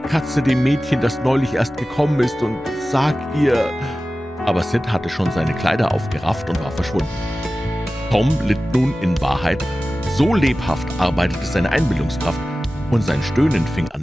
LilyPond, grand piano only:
<<
  \new Staff \with { instrumentName = "Grand piano" } { \time 4/4 \key a \major \tempo 4 = 69 << { r1 | r2. r16 <b' e''>16 <gis' cis''>16 <fis' b'>16~ | <fis' b'>16 r2. r8. | r1 | } \\ { <cis' d' fis'>4 <cis' d' fis'>4 <cis' d' fis'>4 <cis' d' fis'>8 <gis e' fis'>8~ | <gis e' fis'>4 <gis e' fis'>4 <gis e' fis'>4 r4 | <cis' e' a'>4 <e' a'>4 <cis' e' a'>4 <cis' e' a'>4 | <b cis' d' a'>4 <b d' e'>4 <b d' a'>4 <b d' a'>4 | } >> }
  \new Staff \with { instrumentName = "Grand piano" } { \clef bass \time 4/4 \key a \major <d, d>2.~ <d, d>8 <e, e>8~ | <e, e>2.~ <e, e>8 r8 | a,4. r2 r8 | b,4. r2 r8 | }
>>